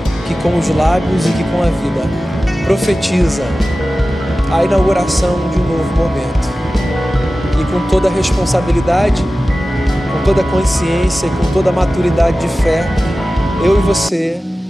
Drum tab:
CC |x---------------|----------------|----------------|----------------|
SD |------------o---|------------o---|----o-----------|----o-----------|
T2 |-----------o----|-----------o----|--------o-------|--------o-------|
FT |o---o--o--o--o--|o---o--o--o--o--|o--o-o---o-o-o--|o--o-o---o-o-o--|
BD |o-------o-------|o-------o-------|o---o---o---o---|o---o---o---o---|

CC |----------------|----------------|----------------|----------------|
SD |----o-----------|----o-----------|----o-----------|----o-----------|
T2 |--------o-------|------o-o------o|--------o-------|--------o-------|
FT |o--o-o---o-o-o--|o--o-o---o-o-o--|o--o-o---o-o-o--|o--o-o---o-o-o--|
BD |o---o---o---o---|o---o---o---o---|o---o---o---o---|o---o---o---o---|

CC |----------------|
SD |----o-----------|
T2 |--------o-------|
FT |o--o-o---o-o-o--|
BD |o---o---o---o---|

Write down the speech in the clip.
que com os lábios e que com a vida profetiza a inauguração de um novo momento. E com toda a responsabilidade, com toda consciência e com toda maturidade de fé, eu e você